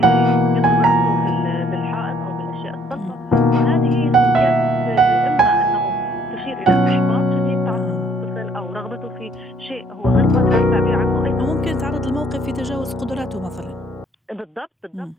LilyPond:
<<
  \new Staff \with { instrumentName = "Grand piano" } { \time 4/4 \key b \major \tempo 4 = 70 fis''8. gis''16 ais''2~ ais''8 r8 | r4 fis''16 e''8. fis''8 gis''4. | fis''2. r4 | r1 | }
  \new Staff \with { instrumentName = "Grand piano" } { \clef bass \time 4/4 \key b \major <b, e ais>4. r2 r8 | <b, dis ais>8 r2. r8 | <b, fis cis'>1 | <b,, fis, dis b fis' ais'>1 | }
>>